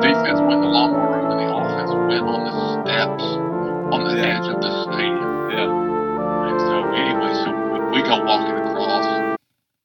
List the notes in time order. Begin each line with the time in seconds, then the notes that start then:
Already playing: E3 A#3 A#4 E5
0.27 G1 E3 D4 A#4 E5
0.58 G1 E3 A#4 E5
0.90 A1 E3 C#4 A4 E5
1.22 A1 E3 A4 E5
1.55 A#1 D3 F3 F4 A#4
1.87 A#1 D3 F4 A#4
2.20 G1 D3 A#3 G4 A#4
2.52 G1 D3 A3 G4 A#4
2.84 A1 C#3 G3 E4 A4
3.17 A1 C#3 E3 E4 A4
3.50 D2 D3 F3 F4 A4
3.83 D2 D3 F4 A4
4.18 D2 F3 F4 A4
4.51 D2 G3 F4 A4
4.85 D2 F3 F4 G4
5.19 D2 D3 F4
5.52 D2 F3 F4 A4
6.17 F3 F4 A4 D5
6.51 C5
6.81 C#2 G3 E4 G4 A#4
7.15 A4
7.46 C#2 A3 E4 G4
7.79 A#4
8.10 A3 E4 G4 A4
8.75 A3 E4 G4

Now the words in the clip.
the defense went in the lawnmower room, and the offense went on the steps on the yeah. edge of the stadium. Yeah. And so, anyway, so we, we go walking across. And,